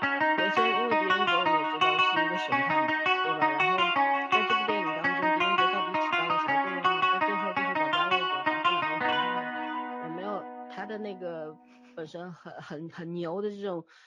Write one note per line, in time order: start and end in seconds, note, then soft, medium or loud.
0.03 0.17 C#4 medium
0.21 0.35 D#4 medium
0.38 0.52 D#4 medium
0.57 0.85 F#4 medium
0.91 1.06 D#4 medium
1.10 1.24 F#4 medium
1.27 1.42 F4 medium
1.46 1.74 D#4 medium
1.81 1.96 F#4 medium
1.99 2.13 F#4 medium
2.16 2.45 D#4 medium
2.52 2.67 C#4 medium
2.70 2.85 D#4 medium
2.88 3.03 D#4 medium
3.06 3.35 F#4 medium
3.42 3.56 D#4 medium
3.60 3.75 F#4 medium
3.78 3.93 F4 medium
3.96 4.25 C#4 medium
4.32 4.47 F#4 medium
4.50 4.64 F#4 medium
4.69 4.97 D#4 medium
5.04 5.19 C#4 medium
5.22 5.37 D#4 medium
5.40 5.55 F4 medium
5.58 5.87 F#4 medium
5.94 6.09 D#4 medium
6.13 6.27 F4 medium
6.30 6.44 D#4 medium
6.48 6.77 C#4 medium
6.84 6.99 F#4 medium
7.02 7.17 F#4 medium
7.21 7.50 D#4 medium
7.57 7.71 C#4 medium
7.75 7.89 D#4 medium
7.93 8.07 F4 medium
8.11 8.40 F#4 medium
8.46 8.61 D#4 soft
8.65 8.79 F4 medium
8.82 8.97 D#4 medium
9.01 12.07 B3 soft
9.01 12.11 D#4 soft
9.09 9.12 F#4 soft
9.09 12.19 B4 soft